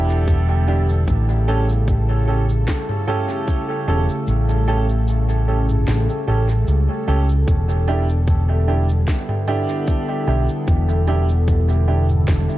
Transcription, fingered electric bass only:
Already playing: E1
1.08 A1
3.88 E1
4.28 A1
5.88 A1
6.28 A1
6.68 C#2
7.08 C#2
7.48 E1
10.28 B1
10.68 E1
12.28 E1

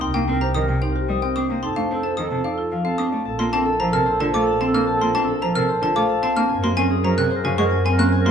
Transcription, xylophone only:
0.01 C6
0.14 G5
0.41 A#5
0.55 D#6
0.82 G5
1.22 G5
1.36 D#6
1.63 C6
1.76 F5
2.03 A5
2.17 D#6
2.44 F5
2.85 F5
2.98 D#6
3.39 C6
3.53 A5
3.80 A#5
3.93 F6
4.20 A5
4.34 D6
4.61 A5
4.75 F6
5.01 C6
5.15 A5
5.42 A#5
5.55 F6
5.83 A5
5.96 D6
6.23 A5
6.37 F6
6.64 C6
6.77 G#5
7.05 A#5
7.18 F#6
7.45 G#5
7.58 C#6
7.86 G#5
7.99 F#6
8.26 C6

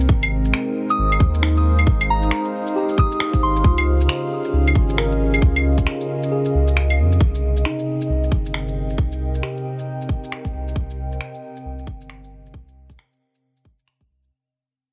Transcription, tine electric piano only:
Already playing: C4
1.42 D#4
2.76 G4
3.65 F4
4.98 A#4
6.32 G#4
7.66 D#4
9.43 G4

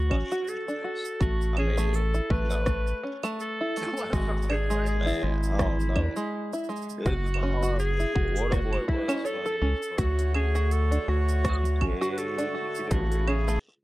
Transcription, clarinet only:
Already playing: F#4
0.48 A4
1.22 F#4
1.59 G#4
1.95 A4
2.31 B4
3.41 A4
4.15 F#4
4.51 G#4
4.88 G#4
5.24 E4
7.06 F#4
7.79 G#4
8.52 F#4
8.89 E4
9.26 A4
9.98 F#4
10.35 G#4
10.72 A4
11.08 F#4
12.12 B4
12.18 A4
12.91 F#4
13.28 G#4

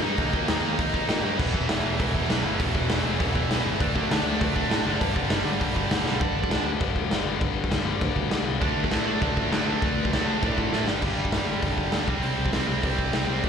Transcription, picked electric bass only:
0.03 G2
0.18 D#2
0.33 D#2
0.49 D#2
0.64 D#2
0.79 D#2
1.09 A#2
1.23 G2
1.39 E1
1.54 E1
1.68 E1
1.84 E1
2.00 E1
2.28 B1
2.44 G1
2.60 E1
2.75 E1
2.89 E1
3.04 E1
3.20 E1
3.49 B1
3.65 G1
3.80 D2
3.96 D2
4.11 D2
4.26 D2
4.41 D2
4.70 A2
4.85 F#1
5.01 G1
5.16 G1
5.29 G1
5.44 G1
5.61 G1
5.90 D2
6.05 B1
6.21 G1
6.35 G1
6.49 D2
6.81 G1
6.96 D2
7.09 G1
7.25 G1
7.41 G1
7.56 G1
7.71 G1
7.85 G1
8.02 D2
8.16 D2
8.30 D2
8.46 C2
8.62 D2
8.76 D2
8.91 A2
9.22 D2
9.37 A1
9.52 D2
9.66 D2
9.82 D2
9.98 D2
10.12 D2
10.28 D2
10.43 A2
10.58 A2
10.72 A2
10.87 G1
11.03 G1
11.17 G1
11.32 G1
11.48 G1
11.63 G1
11.78 G1
11.93 D2
12.08 C2
12.24 C2
12.39 C2
12.53 C2
12.68 C2
12.83 C2
12.98 C2
13.12 C2
13.27 C2
13.44 D2

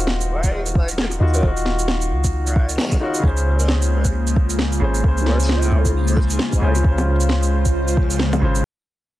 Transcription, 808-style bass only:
Already playing: D#1
1.20 D#2
1.43 D#1
2.11 C#2
3.23 C#2
4.81 G#1
5.04 C#2
5.71 C#2
6.62 C#2
6.84 C#2
8.42 G#1

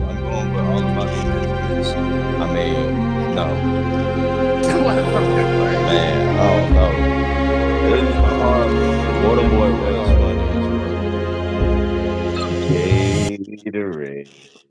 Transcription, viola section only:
Already playing: F4 G4
3.36 F4 G#4
6.72 F4 G#4
10.10 F4 G#4

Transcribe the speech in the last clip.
I'm going with All About the Benjamins. I mean, no. Oh, man, I don't know. This is a hard one. This is Waterboy was hard funny as fuck to me. Gatorade.